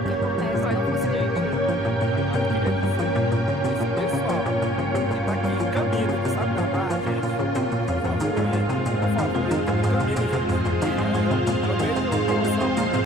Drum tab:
SH |xxxxxxxxxxxxxxxx|xxxxxxxxxxxxxxxx|xxxxxxxxxxxxxxxx|xxxxxxxxxxxxxxxx|
T1 |o----o----o----o|----o----o----o-|---o----o----o--|-o----o----o----|

SH |xxxxxxxxxxxxxxxx|
T1 |o----o----o----o|